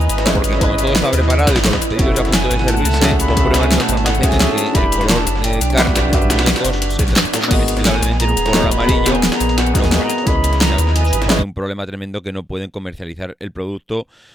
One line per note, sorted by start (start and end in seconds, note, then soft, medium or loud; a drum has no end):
0.00 0.23 C#4 medium
0.00 0.24 E4 medium
0.00 4.71 E4 medium
0.00 0.25 G#4 medium
0.00 0.25 B4 medium
0.00 1.96 B4 medium
0.00 0.26 D#5 medium
0.00 1.96 D#5 medium
0.00 0.27 G#5 medium
0.00 shaker soft
0.09 1.03 G#1 medium
0.09 closed hi-hat medium
0.09 shaker medium
0.18 cross-stick soft
0.18 snare medium
0.18 closed hi-hat soft
0.25 0.57 C#4 loud
0.25 0.58 E4 medium
0.25 0.59 G#4 medium
0.25 0.59 B4 medium
0.25 0.60 D#5 loud
0.25 snare loud
0.25 closed hi-hat medium
0.35 kick loud
0.44 closed hi-hat medium
0.44 shaker medium
0.53 snare soft
0.58 1.44 C#4 medium
0.58 1.45 E4 medium
0.58 1.45 G#4 medium
0.58 kick loud
0.58 closed hi-hat medium
0.63 1.46 B4 medium
0.63 1.47 D#5 loud
0.70 cross-stick soft
0.78 closed hi-hat medium
0.78 shaker medium
0.87 cross-stick soft
0.87 snare soft
0.87 closed hi-hat soft
0.96 snare loud
0.96 closed hi-hat medium
0.96 closed hi-hat loud
1.04 snare soft
1.04 shaker soft
1.13 1.46 D#2 loud
1.13 closed hi-hat medium
1.13 open hi-hat medium
1.13 shaker medium
1.22 snare soft
1.30 closed hi-hat medium
1.39 closed hi-hat soft
1.39 shaker soft
1.47 kick loud
1.47 snare loud
1.47 closed hi-hat medium
1.47 shaker medium
1.56 1.71 G#1 medium
1.56 snare loud
1.56 snare soft
1.56 closed hi-hat medium
1.56 closed hi-hat soft
1.64 snare loud
1.64 closed hi-hat medium
1.73 kick medium
1.73 snare loud
1.73 closed hi-hat medium
1.82 closed hi-hat medium
1.82 shaker medium
1.90 closed hi-hat soft
1.96 2.49 F#1 loud
1.96 4.72 A3 medium
1.96 2.99 C#4 medium
1.96 3.01 E4 medium
1.96 3.00 F#4 medium
1.96 4.72 F#5 medium
1.96 kick loud
1.96 closed hi-hat medium
2.01 3.01 A4 medium
2.01 3.02 E5 medium
2.08 cross-stick soft
2.16 closed hi-hat medium
2.16 shaker medium
2.25 cross-stick soft
2.25 snare soft
2.25 closed hi-hat soft
2.33 2.69 G#5 loud
2.33 snare loud
2.33 closed hi-hat medium
2.42 snare medium
2.51 2.84 G#1 loud
2.51 cross-stick soft
2.51 closed hi-hat medium
2.51 shaker medium
2.59 snare soft
2.68 3.19 A5 loud
2.68 closed hi-hat medium
2.77 shaker soft
2.85 3.79 C#2 medium
2.85 closed hi-hat medium
2.85 shaker medium
2.94 cross-stick soft
2.94 snare medium
2.94 closed hi-hat soft
3.01 3.32 C#4 medium
3.01 3.34 F#4 medium
3.01 3.35 G#4 medium
3.01 3.35 A4 medium
3.01 3.36 E5 loud
3.01 snare loud
3.01 closed hi-hat medium
3.11 kick loud
3.20 3.61 B5 loud
3.20 closed hi-hat medium
3.20 shaker medium
3.28 snare medium
3.34 4.19 C#4 medium
3.34 4.20 F#4 medium
3.34 4.21 G#4 medium
3.34 kick loud
3.34 closed hi-hat medium
3.38 4.22 A4 medium
3.38 4.23 E5 loud
3.46 cross-stick soft
3.54 snare loud
3.54 closed hi-hat medium
3.54 shaker medium
3.60 3.84 G#5 loud
3.60 cross-stick soft
3.60 closed hi-hat soft
3.71 snare loud
3.71 closed hi-hat medium
3.71 closed hi-hat loud
3.80 4.08 A5 loud
3.80 snare loud
3.80 closed hi-hat medium
3.80 shaker soft
3.89 4.22 G#1 loud
3.89 open hi-hat medium
3.89 shaker medium
3.97 closed hi-hat medium
4.06 4.30 F#5 loud
4.06 snare loud
4.06 closed hi-hat medium
4.15 closed hi-hat soft
4.15 shaker soft
4.22 4.37 C#4 medium
4.22 4.38 F#4 medium
4.22 4.38 G#4 medium
4.22 4.39 A4 medium
4.22 4.39 E5 medium
4.22 kick loud
4.22 snare medium
4.22 closed hi-hat medium
4.22 shaker medium
4.29 4.47 C#2 medium
4.29 4.54 G#5 medium
4.29 snare soft
4.29 closed hi-hat soft
4.39 4.72 C#4 medium
4.39 4.72 F#4 medium
4.39 4.73 G#4 medium
4.39 4.73 A4 medium
4.39 4.74 E5 medium
4.39 snare loud
4.39 closed hi-hat medium
4.49 4.76 A5 loud
4.49 snare soft
4.58 closed hi-hat medium
4.58 shaker medium
4.66 closed hi-hat soft
4.72 5.25 E1 medium
4.72 5.75 D4 medium
4.72 7.48 D4 medium
4.72 5.76 E4 medium
4.72 5.76 G4 medium
4.72 5.09 B5 loud
4.72 kick loud
4.72 closed hi-hat medium
4.76 5.77 B4 medium
4.76 5.78 E5 medium
4.84 cross-stick soft
4.92 closed hi-hat medium
4.92 shaker medium
5.01 cross-stick soft
5.01 snare soft
5.01 closed hi-hat soft
5.09 5.46 A5 loud
5.09 snare loud
5.09 closed hi-hat medium
5.09 closed hi-hat loud
5.18 snare medium
5.27 5.60 F#1 loud
5.27 cross-stick soft
5.27 closed hi-hat medium
5.27 shaker medium
5.35 snare soft
5.44 5.79 G5 medium
5.44 closed hi-hat medium
5.53 shaker soft
5.61 6.55 B1 medium
5.61 closed hi-hat medium
5.61 shaker medium
5.70 cross-stick soft
5.70 closed hi-hat soft
5.77 6.08 D4 medium
5.77 6.10 F#4 medium
5.77 6.11 G4 medium
5.77 6.11 B4 medium
5.77 6.12 E5 loud
5.77 snare loud
5.77 closed hi-hat medium
5.77 closed hi-hat loud
5.87 kick loud
5.87 snare medium
5.96 snare loud
5.96 closed hi-hat medium
5.96 shaker medium
6.10 6.95 D4 medium
6.10 6.96 F#4 medium
6.10 6.97 G4 medium
6.10 kick loud
6.10 closed hi-hat medium
6.14 6.98 B4 medium
6.14 6.99 E5 loud
6.22 cross-stick soft
6.22 shaker soft
6.30 snare loud
6.30 closed hi-hat medium
6.30 shaker medium
6.39 cross-stick soft
6.39 snare loud
6.39 closed hi-hat medium
6.39 closed hi-hat soft
6.47 snare loud
6.47 closed hi-hat medium
6.47 closed hi-hat loud
6.56 snare loud
6.56 closed hi-hat medium
6.56 shaker soft
6.64 6.98 F#1 loud
6.64 cross-stick soft
6.64 closed hi-hat medium
6.64 open hi-hat medium
6.64 shaker medium
6.73 snare soft
6.82 closed hi-hat medium
6.82 closed hi-hat loud
6.91 closed hi-hat soft
6.91 shaker soft
6.99 7.15 B1 medium
6.99 kick loud
6.99 snare medium
6.99 closed hi-hat medium
6.99 shaker medium
7.08 snare soft
7.08 closed hi-hat soft
7.16 snare loud
7.16 clap loud
7.16 closed hi-hat medium
7.16 closed hi-hat loud
7.25 snare soft
7.25 shaker soft
7.34 snare loud
7.34 closed hi-hat medium
7.34 shaker medium
7.42 snare soft
7.42 clap medium
7.48 8.01 G#1 medium
7.48 8.51 B3 medium
7.48 10.24 B3 medium
7.48 8.51 F#4 medium
7.48 10.24 G#4 medium
7.48 8.52 G#4 medium
7.48 kick loud
7.48 closed hi-hat medium
7.48 crash medium
7.52 8.53 A#4 medium
7.52 8.54 D#5 medium
7.59 cross-stick soft
7.68 closed hi-hat medium
7.68 shaker medium
7.77 cross-stick soft
7.77 snare soft
7.77 closed hi-hat soft
7.85 8.17 G#5 loud
7.85 snare loud
7.85 closed hi-hat loud
7.85 closed hi-hat medium
7.94 snare medium
8.02 8.36 A#1 loud
8.02 cross-stick soft
8.02 closed hi-hat medium
8.02 shaker medium
8.11 snare soft
8.20 8.73 A#5 loud
8.20 closed hi-hat loud
8.20 closed hi-hat medium
8.29 shaker soft
8.37 9.30 D#1 medium
8.37 closed hi-hat medium
8.37 shaker medium
8.46 cross-stick soft
8.46 snare medium
8.46 closed hi-hat soft
8.53 8.84 B3 medium
8.53 8.86 F#4 medium
8.53 8.87 G#4 medium
8.53 8.87 A#4 medium
8.53 8.88 D#5 loud
8.53 snare loud
8.53 closed hi-hat medium
8.63 kick loud
8.71 9.13 B5 loud
8.71 closed hi-hat medium
8.71 shaker medium
8.80 snare soft
8.86 9.71 B3 medium
8.86 9.72 F#4 medium
8.86 9.73 G#4 medium
8.86 kick loud
8.86 closed hi-hat medium
8.90 9.74 A#4 medium
8.90 9.74 D#5 loud
8.97 cross-stick soft
9.06 snare loud
9.06 closed hi-hat medium
9.06 shaker medium
9.12 9.37 G#5 loud
9.12 cross-stick soft
9.12 closed hi-hat soft
9.23 snare loud
9.23 closed hi-hat medium
9.23 closed hi-hat loud
9.32 9.59 A#5 loud
9.32 snare loud
9.32 closed hi-hat medium
9.32 shaker soft
9.40 9.74 A#1 loud
9.40 open hi-hat medium
9.40 shaker medium
9.49 closed hi-hat medium
9.58 9.80 F#5 loud
9.58 snare loud
9.58 closed hi-hat medium
9.67 closed hi-hat soft
9.67 shaker soft
9.73 9.89 B3 medium
9.73 9.90 F#4 medium
9.73 9.90 G#4 medium
9.73 9.91 A#4 medium
9.73 9.91 D#5 medium
9.73 kick loud
9.73 snare medium
9.73 closed hi-hat medium
9.73 shaker medium
9.81 9.99 D#2 medium
9.81 10.06 G#5 medium
9.81 snare soft
9.81 closed hi-hat soft
9.91 10.24 B3 medium
9.91 10.24 F#4 medium
9.91 10.25 G#4 medium
9.91 10.25 A#4 medium
9.91 10.25 D#5 loud
9.91 snare loud
9.91 closed hi-hat medium
10.01 10.29 A#5 loud
10.01 snare soft
10.09 closed hi-hat medium
10.09 shaker medium
10.18 closed hi-hat soft
10.24 10.77 C#2 loud
10.24 11.27 C#4 medium
10.24 11.27 E4 medium
10.24 11.45 E4 medium
10.24 11.28 G#4 medium
10.24 11.45 B4 medium
10.24 11.45 D#5 medium
10.24 10.63 B5 loud
10.24 kick loud
10.24 closed hi-hat medium
10.28 11.29 B4 medium
10.28 11.30 D#5 medium
10.35 cross-stick soft
10.44 closed hi-hat medium
10.44 shaker medium
10.53 cross-stick soft
10.53 snare soft
10.53 closed hi-hat soft
10.61 10.95 A#5 loud
10.61 snare loud
10.61 closed hi-hat medium
10.70 snare medium
10.78 11.11 D#2 loud
10.78 cross-stick soft
10.78 closed hi-hat medium
10.78 shaker medium
10.87 snare soft
10.96 11.28 G#5 medium
10.96 closed hi-hat medium
11.04 shaker soft
11.13 11.45 G#1 medium
11.13 closed hi-hat medium
11.13 shaker medium
11.22 cross-stick soft
11.22 snare medium
11.22 closed hi-hat soft
11.28 11.45 C#4 medium
11.28 11.45 E4 medium
11.28 11.45 G#4 medium
11.28 11.45 B4 medium
11.28 11.45 D#5 loud
11.28 snare loud
11.28 closed hi-hat medium
11.39 kick loud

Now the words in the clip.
porque cuando todo estaba preparado y con los pedidos ya a punto de servirse, comprueban en los almacenes que el color eh, carne de los muñecos se transforma inexplicablemente en un color amarillo lo cual pues ya le supone un problema tremendo que no pueden comercializar el producto,